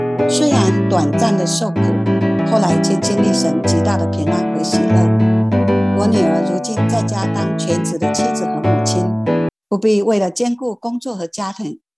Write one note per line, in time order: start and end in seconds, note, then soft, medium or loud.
0.00 0.48 B2 medium
0.00 0.14 B3 medium
0.00 0.14 D4 medium
0.00 0.14 G#4 medium
0.18 0.39 B3 medium
0.18 0.39 D4 medium
0.18 0.39 G#4 medium
0.51 1.10 A2 medium
0.51 0.62 G3 soft
0.51 0.62 C#4 medium
0.51 0.62 E4 medium
0.67 1.09 G3 medium
0.67 1.09 C#4 medium
0.67 1.09 E4 medium
1.13 1.73 E3 medium
1.13 1.54 G3 soft
1.13 1.54 C#4 medium
1.13 1.54 E4 medium
1.76 2.36 A2 medium
1.76 2.02 G3 medium
1.76 2.02 C#4 medium
1.76 2.03 E4 medium
2.06 2.17 G3 medium
2.06 2.18 C#4 medium
2.06 2.18 E4 medium
2.21 2.64 G3 medium
2.21 2.64 C#4 medium
2.21 2.64 E4 medium
2.39 2.98 E3 medium
2.69 2.98 G3 medium
2.69 2.99 C#4 medium
2.69 2.99 E4 medium
3.02 3.61 C3 medium
3.02 3.11 G3 medium
3.02 3.11 B3 medium
3.02 3.11 E4 medium
3.17 3.59 G3 medium
3.17 3.59 B3 medium
3.17 3.60 E4 medium
3.64 4.23 G2 medium
3.64 4.21 G3 medium
3.64 4.22 B3 medium
3.64 4.22 E4 medium
4.26 4.86 D3 medium
4.26 4.68 F#3 soft
4.26 4.69 A3 medium
4.26 4.69 E4 medium
4.72 5.15 F#3 medium
4.72 5.15 A3 medium
4.72 5.15 E4 medium
4.89 5.49 A2 medium
5.19 5.40 F#3 medium
5.19 5.40 A3 medium
5.19 5.41 E4 medium
5.51 6.11 G2 medium
5.51 5.61 G3 medium
5.51 5.61 B3 medium
5.51 5.61 D4 medium
5.68 6.10 G3 medium
5.68 6.10 B3 medium
5.68 6.10 D4 medium
6.14 6.74 D3 medium
6.14 6.55 G3 medium
6.14 6.55 B3 medium
6.14 6.55 D4 medium
6.76 7.36 A2 medium
6.76 7.06 E3 medium
6.76 7.06 A3 medium
6.76 7.06 C#4 medium
7.22 7.38 E3 medium
7.22 7.65 A3 medium
7.22 7.65 C#4 medium
7.39 7.69 E3 medium
7.70 7.90 E3 medium
7.70 7.91 A3 medium
7.70 7.91 C#4 medium
8.02 8.61 D3 medium
8.02 8.11 A3 medium
8.02 8.12 D4 medium
8.02 8.12 F#4 medium
8.18 8.60 A3 medium
8.18 8.60 D4 medium
8.18 8.60 F#4 medium
8.64 9.24 A2 medium
8.64 9.05 A3 medium
8.64 9.05 D4 medium
8.64 9.05 F#4 medium
9.26 9.49 E3 medium
9.26 9.49 B3 medium
9.26 9.49 D4 medium
9.26 9.49 G#4 medium